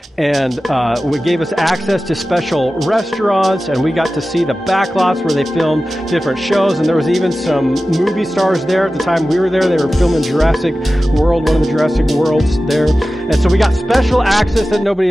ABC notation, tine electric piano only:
X:1
M:4/4
L:1/8
Q:"Swing 16ths" 1/4=97
K:Gdor
V:1 name="Tine electric piano"
z8 | z8 | [B,CFA]4- [B,CFA] [B,CFB]3 | [CEFA]4- [CEFA] z2 [CEFA] |
[B,CFA]4- [B,CFA] [B,CFB]3 | [B,DFG]4- [B,DFG] [B,DFA]3 |]